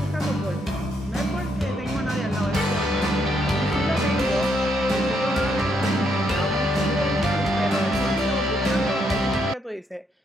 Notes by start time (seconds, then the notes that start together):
Already playing: G1 B3 D4 B4
0.00 G3
0.20 G3 B3 D4 B4, snare, open hi-hat
0.42 G1 B3 D4 B4, open hi-hat
0.66 C2 C3 E3 G3 C4 E4 C5, kick, open hi-hat
0.89 G3 C4 E4 C5, open hi-hat
1.13 C3 E3 G3 C4 E4 C5, snare, open hi-hat
1.36 G3 C4 E4 C5, open hi-hat
1.60 G2 G3 C4 E4 C5, kick
1.83 B1 C3 E3 G3 C4 E4 C5, snare
1.96 kick
2.07 A1 G3 C4 E4 C5, snare
2.30 G1 G3 C4 E4 C5, snare
2.43 kick
2.53 G1 G2 D3 G3 B3 D4 B4, kick, crash
2.76 D2 G2 D3 G3 B3 D4
3.00 G2 D3 G3 B3 D4, snare, crash
3.24 G2 D3 G3 B3 D4 G4
3.47 G1 G2 D3 G3 B3 D4 G4, kick, crash
3.71 E1 G2 D3 G3 B3 D4 A4, kick
3.94 G2 D3 G3 B3 D4 B4, snare, crash
4.17 C2 C3 G3 C4 E4 G4 C5, kick, crash
4.41 C3 G3 C4 E4 G4, crash
4.64 C3 G3 C4 E4 G4
4.88 C3 G3 C4 E4 G4, snare, crash
5.12 C3 G3 C4 E4 G4
5.34 C2 C3 G3 C4 E4 G4, kick, crash
5.57 G2 C3 G3 C4 E4 G4, kick
5.81 C3 G3 C4 E4 G4, snare, crash
6.05 C3 G3 C4 E4 G4
6.27 G1 G2 D3 G3 B3 D4 G4 D5, kick, crash
6.50 D2 G2 D3 G3 B3 D4 G4
6.75 G2 D3 G3 B3 D4 G4, snare, crash
6.97 G2 D3 G3 B3 D4 G4
7.20 G1 G2 D3 G3 B3 D4 G4, kick, crash
7.24 F5
7.44 G2 D3 G3 B3 D4 G4, kick
7.68 G2 D3 G3 B3 D4 G4 E5, crash
7.72 snare
7.90 C2 C3 G3 C4 E4 G4, kick
7.95 snare, crash
8.13 C3 G3 C4 E4 G4
8.18 D5, crash
8.37 C3 G3 C4 E4 G4
8.61 C3 G3 C4 E4 G4
8.65 C5, snare, crash
8.84 C3 G3 C4 E4 G4 E5
9.07 C2 C3 G3 C4 E4 G4, kick, crash
9.32 G2 C3 G3 C4 E4 G4, kick